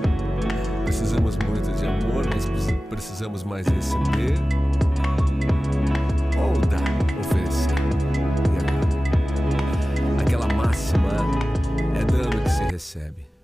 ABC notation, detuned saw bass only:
X:1
M:4/4
L:1/16
Q:"Swing 16ths" 1/4=132
K:C#m
V:1 name="Detuned saw bass" clef=bass
F,,,6 F,,,6- F,,, F,,,3 | F,,,6 F,,,2 z8 | C,,6 C,,6- C,, C,,3 | C,,6 C,,6- C,, z3 |
C,,6 C,,6- C,, C,,3 | C,,6 C,,6- C,, z G,,, F,, | A,,,6 A,,,6- A,,, A,,,3 |]